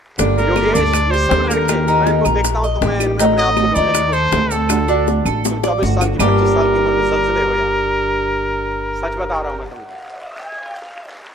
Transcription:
0.18 upright bass G1, nylon-string guitar D3 G3 A#3 D4 A4, cuban tres D4, high bongo, maracas
0.37 nylon-string guitar G3 A#3 D4 A4, trumpet A#4, maracas
0.56 nylon-string guitar G3 A#3 D4 A4, cuban tres G4, high bongo, claves, maracas
0.74 upright bass D2, cuban tres D4, trumpet D5, maracas
0.94 muted nylon-string guitar stroke, high bongo, claves, maracas
1.11 cuban tres G4, trumpet C5, maracas
1.31 upright bass D#2, nylon-string guitar G3 A#3 D4 A4, high bongo, low bongo, maracas
1.49 nylon-string guitar G3 A#3 D4 A4, trumpet A#4, cuban tres A#4, maracas
1.68 nylon-string guitar D#3 A#3 D#4 G4, high bongo, claves, maracas
1.87 nylon-string guitar A#3 D#4 G4, cuban tres D#4, high bongo, maracas
2.05 nylon-string guitar D#3 A#3 D#4 G4, high bongo, maracas
2.25 upright bass A#1, cuban tres A#4, high bongo, claves, maracas
2.44 muted nylon-string guitar stroke, high bongo, maracas
2.64 cuban tres D#5, maracas
2.81 upright bass A1, nylon-string guitar D#3 A#3 D#4 G4, cuban tres G4, high bongo, low bongo, maracas
3.00 nylon-string guitar A#3 D#4 G4, high bongo, claves, maracas
3.19 nylon-string guitar D#3 A3 C4, cuban tres D#4, high bongo, maracas
3.37 nylon-string guitar A3 C4, trumpet D#5, maracas
3.56 nylon-string guitar D#3 A3 C4, cuban tres A4, high bongo, claves, maracas
3.75 upright bass D#2, cuban tres D#4, trumpet D5, maracas
3.94 muted nylon-string guitar stroke, high bongo, claves, maracas
4.13 cuban tres A4, trumpet C5, maracas
4.32 upright bass D2, nylon-string guitar D#3 A3 C4, high bongo, low bongo, maracas
4.51 nylon-string guitar A3 C4, cuban tres A4, trumpet A4, maracas
4.69 nylon-string guitar D3 A3 D4 F#4, high bongo, claves, maracas
4.88 nylon-string guitar A3 D4 F#4, cuban tres D4, high bongo, maracas
5.07 nylon-string guitar D3 A3 D4 F#4, high bongo, maracas
5.25 upright bass A1, cuban tres A4, high bongo, claves, maracas
5.45 muted nylon-string guitar stroke, high bongo, maracas
5.63 cuban tres D5, high bongo, maracas
5.82 upright bass G1, nylon-string guitar D3 A3 D4 F#4, cuban tres F#4, low bongo, maracas
6.00 nylon-string guitar A3 D4 F#4, low bongo, claves, maracas
6.19 upright bass G1, nylon-string guitar G2 D3 G3 A#3 D4, cuban tres G3 D4 G4, trumpet A#4, low bongo, claves, maracas

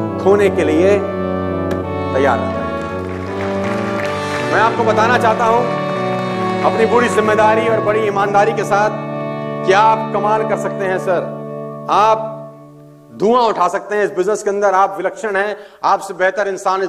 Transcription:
Already playing: euphonium E3, trumpet E4
0.08 bass trombone G2, cornet C#5
0.43 bass trombone F#2, euphonium F#3, trumpet D4, cornet D5
0.79 trumpet A3
1.13 bass trombone F#2, euphonium F#3
1.49 euphonium E3
1.83 bass trombone F#2, euphonium D3, trumpet F#4, cornet A4
2.19 euphonium A3
2.54 bass trombone E2, trumpet C#4, cornet C#5
2.90 bass trombone F#2
3.26 bass trombone G2, euphonium G3, trumpet B3, cornet D5
3.63 bass trombone A2, trumpet C#4
4.00 bass trombone G2, euphonium D3, trumpet D4
4.38 bass trombone B2
4.76 bass trombone A2, euphonium F#3, trumpet F#4, cornet A4
5.14 cornet D5
5.55 bass trombone D3, euphonium F#3
5.95 bass trombone B2
6.36 bass trombone A2, cornet C#5
6.78 bass trombone G2
7.21 bass trombone A2, euphonium E3, cornet C#5
7.67 bass trombone B2
8.11 bass trombone D3, euphonium A3, trumpet F#4, cornet D5

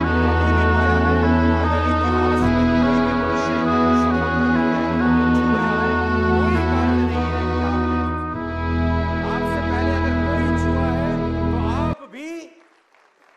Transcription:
Already playing: cello section E2
0.04 viola section B3, violin section D#4 A4, oboe F#4
0.44 viola section A3
0.84 viola section A3, violin section C#4 A4
1.23 viola section B3, oboe E4
1.64 oboe D#4, violin section D#4
2.05 violin section F#4
2.43 double bass section E1, cello section E2, oboe E4, violin section E4 G#4
2.83 oboe C#4
3.24 violin section E4 G#4
3.66 violin section F#4, oboe G#4
4.10 violin section C#4 G#4, oboe F#4
4.55 oboe E4
5.00 viola section B3, violin section D#4 A4, oboe F#4
5.51 viola section A3
6.01 viola section A3, violin section F#4
6.55 viola section B3, oboe E4
7.11 viola section B3, oboe D#4, violin section F#4 B4
8.34 double bass section E1, cello section E2, viola section B3, violin section E4 G#4, oboe E4

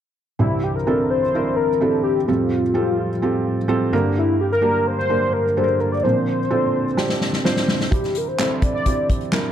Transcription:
0.39 felt piano C2 G2 C4 D4 E4 G4, tonewheel organ D3 E3 C4, soft synth lead E4
0.63 soft synth lead G4
0.75 soft synth lead A#4
0.87 felt piano C4 D4 E4 A4
1.10 soft synth lead C5
1.21 soft synth lead C5
1.35 felt piano C4 D4 E4 A#4
1.56 soft synth lead A#4
1.81 felt piano C4 D4 E4 G4, soft synth lead A4
2.03 soft synth lead G4
2.15 soft synth lead G4
2.26 felt piano F2 C3 C4 F4 G4 A4, tonewheel organ A2 F3 G3, soft synth lead F4
2.74 felt piano C4 F4 G4 A4
3.22 felt piano C4 F4 G4 A4
3.68 felt piano C4 F4 G4 A4
3.93 tonewheel organ G2 D3 A#3, felt piano G2 D3 A#3 D4 G4 A#4
4.18 soft synth lead E4
4.41 soft synth lead G4
4.53 soft synth lead A#4
4.61 felt piano A#3 D4 G4 A#4
4.87 soft synth lead C5
4.99 soft synth lead C5
5.09 felt piano A#3 D4 G4 A#4
5.33 soft synth lead A#4
5.57 felt piano A#3 D4 G4 A4, soft synth lead C5
5.64 felt piano A#4
5.80 soft synth lead A#4
5.92 soft synth lead D5
6.03 felt piano A#2 F3 C4 D4 F4 A#4, tonewheel organ C4, soft synth lead C5
6.50 felt piano C4 D4 F4 A4
6.97 felt piano C4 D4 F4 G4, snare
7.09 snare
7.21 snare
7.33 snare
7.44 felt piano C4 D4 F4 C5, snare
7.57 snare
7.68 snare
7.81 snare
7.91 felt piano C3 G3 C4 D4 E4 G4, tonewheel organ E3, soft synth lead G4, kick, closed hi-hat
8.04 snare, closed hi-hat
8.15 soft synth lead A#4, closed hi-hat
8.28 soft synth lead C5
8.39 felt piano C4 D4 E4 A4, snare, clap, closed hi-hat
8.62 soft synth lead D5, kick, closed hi-hat
8.75 soft synth lead D5
8.86 felt piano C4 D4 E4 G4, kick, closed hi-hat
9.09 kick, closed hi-hat
9.21 closed hi-hat
9.32 felt piano C4 D4 E4 A#4, snare, clap, closed hi-hat

